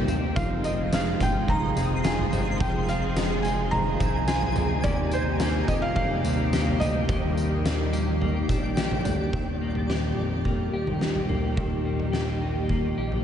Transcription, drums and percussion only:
0.08 floor tom, tambourine
0.36 kick, floor tom, tambourine
0.64 tambourine
0.92 snare, tambourine
1.21 kick, tambourine
1.48 kick, floor tom
1.77 tambourine
2.04 snare, tambourine
2.19 floor tom
2.33 floor tom, tambourine
2.60 kick, floor tom, tambourine
2.89 tambourine
3.16 snare, tambourine
3.45 tambourine
3.72 floor tom
4.00 kick, tambourine
4.28 snare, tambourine
4.42 floor tom
4.56 floor tom, tambourine
4.84 kick, floor tom, tambourine
5.11 tambourine
5.40 snare, tambourine
5.68 kick, tambourine
5.96 kick, floor tom
6.25 tambourine
6.53 snare, tambourine
6.67 floor tom
6.81 floor tom, tambourine
7.09 kick, floor tom, tambourine
7.37 tambourine
7.65 snare, tambourine
7.93 tambourine
8.22 floor tom
8.49 kick, tambourine
8.77 snare, tambourine
8.91 floor tom
9.05 floor tom, tambourine
9.33 kick, floor tom
9.75 floor tom
9.90 snare
10.45 kick
10.87 floor tom
11.01 snare
11.16 floor tom
11.29 floor tom
11.57 kick, floor tom
12.00 floor tom
12.13 snare
12.69 kick
13.12 floor tom

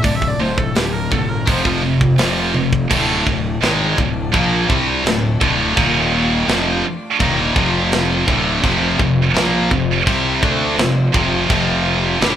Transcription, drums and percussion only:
0.04 kick, open hi-hat
0.22 kick
0.58 kick
0.75 snare, open hi-hat
1.12 kick
1.47 kick, open hi-hat
1.65 kick
2.01 kick
2.18 snare, open hi-hat
2.54 high tom
2.73 kick
2.91 kick, crash, china
3.27 kick
3.62 snare, china
3.98 kick
4.34 kick, china
4.70 kick
5.06 snare, china
5.41 kick
5.77 kick, china
6.48 snare, china
7.20 kick, china
7.56 kick
7.92 snare, china
8.28 kick
8.64 kick, china
8.99 kick
9.36 snare, china
9.71 kick
10.07 kick, china
10.43 kick
10.78 snare, china
11.14 kick
11.50 kick, china
12.21 snare, china

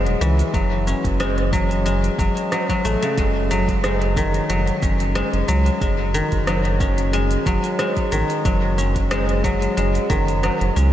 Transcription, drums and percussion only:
0.07 closed hi-hat
0.22 shaker
0.39 closed hi-hat, shaker
0.54 kick, closed hi-hat, shaker
0.88 shaker
1.04 kick, closed hi-hat, shaker
1.20 cross-stick, closed hi-hat, shaker
1.38 cross-stick, closed hi-hat
1.53 kick, shaker
1.71 closed hi-hat, shaker
1.86 closed hi-hat, shaker
2.04 closed hi-hat, shaker
2.19 kick, shaker
2.37 closed hi-hat, shaker
2.52 cross-stick, closed hi-hat, shaker
2.69 kick, closed hi-hat, shaker
2.85 shaker
3.03 closed hi-hat, shaker
3.18 kick, closed hi-hat, shaker
3.51 shaker
3.68 kick, closed hi-hat, shaker
3.84 cross-stick, closed hi-hat, shaker
4.02 closed hi-hat
4.17 kick, shaker
4.34 closed hi-hat, shaker
4.50 closed hi-hat, shaker
4.67 closed hi-hat, shaker
4.83 kick, shaker
5.00 closed hi-hat, shaker
5.16 cross-stick, closed hi-hat, shaker
5.34 closed hi-hat
5.49 shaker
5.66 closed hi-hat, shaker
5.81 kick, closed hi-hat, shaker
6.15 shaker
6.32 kick, closed hi-hat, shaker
6.47 cross-stick, closed hi-hat, shaker
6.65 cross-stick, closed hi-hat
6.80 kick, shaker
6.98 closed hi-hat, shaker
7.13 closed hi-hat, shaker
7.31 closed hi-hat, shaker
7.46 kick, shaker
7.64 closed hi-hat, shaker
7.79 cross-stick, closed hi-hat, shaker
7.97 kick, closed hi-hat, shaker
8.12 shaker
8.30 closed hi-hat, shaker
8.45 kick, closed hi-hat, shaker
8.79 shaker
8.96 kick, closed hi-hat, shaker
9.11 cross-stick, closed hi-hat, shaker
9.29 closed hi-hat
9.44 kick, shaker
9.62 closed hi-hat, shaker
9.78 closed hi-hat, shaker
9.95 closed hi-hat, shaker
10.10 kick, shaker
10.28 closed hi-hat, shaker
10.44 cross-stick, closed hi-hat, shaker
10.61 closed hi-hat
10.77 shaker

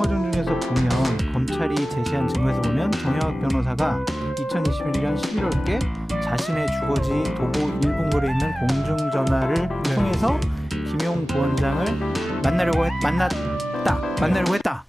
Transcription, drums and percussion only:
0.04 kick, closed hi-hat, muted conga, low conga
0.32 closed hi-hat, high conga
0.62 clap, closed hi-hat
0.76 clap, high conga
0.90 clap, open hi-hat, low conga
1.06 clap
1.19 kick, closed hi-hat, muted conga
1.34 muted conga
1.48 closed hi-hat, high conga
1.77 snare, clap, closed hi-hat, muted conga
1.91 low conga
2.06 closed hi-hat
2.35 kick, closed hi-hat, low conga
2.63 closed hi-hat, high conga
2.93 snare, clap, closed hi-hat
3.06 muted conga, high conga
3.21 kick, closed hi-hat, low conga
3.50 kick, closed hi-hat, muted conga
3.79 closed hi-hat, high conga
4.07 snare, clap, closed hi-hat, muted conga
4.21 muted conga, low conga
4.37 closed hi-hat
4.65 kick, closed hi-hat, low conga
4.94 closed hi-hat, high conga
5.23 snare, clap, closed hi-hat, muted conga
5.37 high conga
5.52 kick, closed hi-hat, low conga
5.67 kick
5.81 kick, closed hi-hat
5.95 muted conga
6.09 closed hi-hat, high conga
6.38 snare, clap, closed hi-hat, muted conga
6.53 muted conga, low conga
6.68 closed hi-hat
6.96 kick, closed hi-hat, low conga
7.25 closed hi-hat, high conga
7.54 snare, clap, closed hi-hat, muted conga
7.68 muted conga, high conga
7.83 kick, closed hi-hat, low conga
8.12 kick, closed hi-hat
8.26 muted conga
8.40 closed hi-hat, high conga
8.69 snare, clap, closed hi-hat, muted conga
8.84 low conga
8.98 closed hi-hat
9.27 kick, closed hi-hat, muted conga, low conga
9.42 muted conga
9.56 closed hi-hat, high conga
9.85 snare, clap, closed hi-hat, muted conga
9.99 high conga
10.13 kick, open hi-hat, low conga
10.28 kick
10.42 kick, closed hi-hat
10.57 muted conga
10.71 closed hi-hat, high conga
11.00 snare, clap, closed hi-hat, muted conga
11.14 low conga
11.29 closed hi-hat
11.57 kick, closed hi-hat, muted conga, low conga
11.86 closed hi-hat, high conga
12.15 snare, clap, closed hi-hat
12.30 high conga
12.44 kick, closed hi-hat, low conga
12.73 kick, closed hi-hat, muted conga
12.88 muted conga
13.01 closed hi-hat, high conga
13.31 snare, clap, closed hi-hat
13.45 muted conga, low conga
13.60 closed hi-hat
13.88 kick, closed hi-hat, low conga
14.17 closed hi-hat, high conga
14.46 snare, clap, closed hi-hat, muted conga

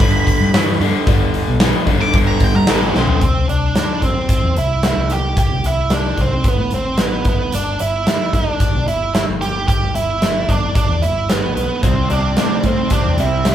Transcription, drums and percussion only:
0.00 kick, open hi-hat
0.27 kick, open hi-hat
0.54 snare, open hi-hat
0.81 open hi-hat
1.07 kick, open hi-hat
1.34 open hi-hat
1.60 snare, open hi-hat
1.87 kick, open hi-hat
2.01 snare
2.13 kick, open hi-hat
2.40 kick, open hi-hat
2.67 snare, open hi-hat
2.95 snare
3.07 floor tom
3.21 kick, closed hi-hat
3.49 closed hi-hat
3.75 snare, closed hi-hat
4.02 kick, closed hi-hat
4.29 kick, closed hi-hat
4.56 closed hi-hat
4.83 snare, closed hi-hat
5.10 closed hi-hat
5.37 kick, closed hi-hat
5.64 closed hi-hat
5.90 snare, closed hi-hat
6.17 kick, closed hi-hat
6.44 kick, closed hi-hat
6.71 closed hi-hat
6.97 snare, closed hi-hat
7.25 kick, closed hi-hat
7.52 closed hi-hat
7.79 closed hi-hat
8.07 snare, closed hi-hat
8.33 kick, closed hi-hat
8.60 kick, closed hi-hat
8.88 closed hi-hat
9.14 snare, closed hi-hat
9.42 closed hi-hat
9.68 kick, closed hi-hat
9.95 closed hi-hat
10.22 snare, closed hi-hat
10.49 kick, closed hi-hat
10.75 kick, closed hi-hat
11.03 closed hi-hat
11.29 snare, closed hi-hat
11.57 closed hi-hat
11.83 kick, closed hi-hat
12.10 closed hi-hat
12.37 snare, closed hi-hat
12.63 kick, closed hi-hat
12.90 kick, closed hi-hat
13.18 closed hi-hat
13.45 snare, closed hi-hat

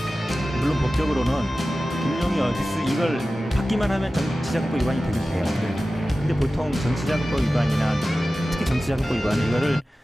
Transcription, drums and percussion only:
0.29 snare, closed hi-hat
0.62 closed hi-hat
0.94 kick, closed hi-hat
1.26 kick, closed hi-hat
1.58 snare, closed hi-hat
1.90 closed hi-hat
2.21 kick, closed hi-hat
2.55 closed hi-hat
2.87 snare, closed hi-hat
3.20 closed hi-hat
3.51 kick, closed hi-hat
3.83 kick, closed hi-hat
4.16 snare, closed hi-hat
4.48 closed hi-hat
4.80 kick, closed hi-hat
5.13 closed hi-hat
5.45 snare, closed hi-hat
5.78 closed hi-hat
6.10 kick, closed hi-hat
6.41 kick, closed hi-hat
6.73 snare, closed hi-hat
7.06 closed hi-hat
7.38 kick, closed hi-hat
7.70 closed hi-hat
8.02 snare, closed hi-hat
8.34 closed hi-hat
8.66 kick, closed hi-hat
8.98 kick, closed hi-hat
9.31 snare, closed hi-hat
9.63 closed hi-hat

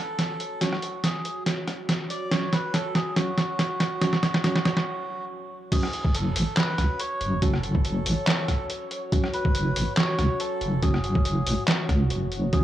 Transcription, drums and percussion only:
0.19 snare, closed hi-hat
0.40 closed hi-hat
0.61 snare, closed hi-hat
0.73 cross-stick
0.82 closed hi-hat
1.04 snare, closed hi-hat
1.25 closed hi-hat
1.46 snare, closed hi-hat
1.68 cross-stick, closed hi-hat
1.89 snare, closed hi-hat
2.10 closed hi-hat
2.31 snare, closed hi-hat
2.53 snare, closed hi-hat
2.74 snare, closed hi-hat
2.95 snare, closed hi-hat
3.16 snare, closed hi-hat
3.38 snare, closed hi-hat
3.59 snare, closed hi-hat
3.80 snare, closed hi-hat
4.02 snare, closed hi-hat
4.13 snare
4.23 snare, closed hi-hat
4.34 snare
4.44 snare, closed hi-hat
4.56 snare
4.65 snare, closed hi-hat
4.77 snare
5.72 kick, closed hi-hat, crash
5.83 cross-stick
5.93 closed hi-hat
6.05 kick
6.15 closed hi-hat
6.36 open hi-hat
6.57 snare, clap, closed hi-hat
6.78 cross-stick, closed hi-hat
7.00 closed hi-hat
7.21 closed hi-hat
7.42 kick, closed hi-hat
7.54 cross-stick
7.63 closed hi-hat
7.75 kick
7.85 closed hi-hat
8.06 open hi-hat
8.27 snare, clap, closed hi-hat
8.48 kick, cross-stick, closed hi-hat
8.70 closed hi-hat
8.91 closed hi-hat
9.12 kick, closed hi-hat
9.24 cross-stick
9.34 closed hi-hat
9.45 kick
9.55 closed hi-hat
9.76 open hi-hat
9.97 snare, clap, closed hi-hat
10.19 cross-stick, closed hi-hat
10.40 closed hi-hat
10.61 closed hi-hat
10.83 kick, closed hi-hat
10.94 cross-stick
11.04 closed hi-hat
11.15 kick
11.25 closed hi-hat
11.47 open hi-hat
11.68 snare, clap, closed hi-hat
11.89 kick, cross-stick, closed hi-hat
12.10 closed hi-hat
12.32 closed hi-hat
12.53 kick, closed hi-hat

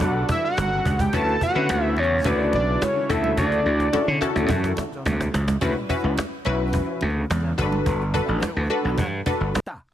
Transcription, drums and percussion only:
0.00 cajon bass, muted conga
0.29 cajon bass, muted conga
0.57 cajon slap, high conga
0.85 cajon bass
0.99 cajon bass, high conga
1.13 cajon bass, muted conga
1.28 cajon slap
1.41 cajon bass
1.69 cajon slap, high conga
1.97 cajon slap, muted conga
2.24 cajon bass, muted conga
2.53 cajon slap, muted conga
2.82 cajon slap, high conga
3.10 cajon bass
3.24 high conga
3.37 cajon bass, cajon slap, muted conga
3.52 cajon slap
3.66 cajon slap
3.80 cajon slap
3.93 cajon slap, high conga
4.22 cajon slap
4.36 cajon slap
4.49 cajon bass, muted conga, low conga
4.64 cajon slap
4.77 cajon slap, muted conga
4.92 cajon slap
5.05 cajon slap, high conga
5.21 cajon slap
5.34 cajon slap
5.48 cajon slap, high conga
5.61 cajon bass, muted conga
5.76 cajon slap
5.90 cajon bass
6.18 cajon slap, high conga
6.45 cajon slap, muted conga
6.73 cajon bass, muted conga
7.01 cajon slap, muted conga
7.30 cajon slap, high conga
7.58 cajon bass
7.72 high conga
7.86 cajon bass, muted conga
8.01 cajon slap
8.14 cajon bass
8.42 cajon slap, high conga
8.70 cajon slap, muted conga
8.98 cajon bass, muted conga, low conga
9.26 cajon bass, muted conga
9.55 cajon slap, high conga

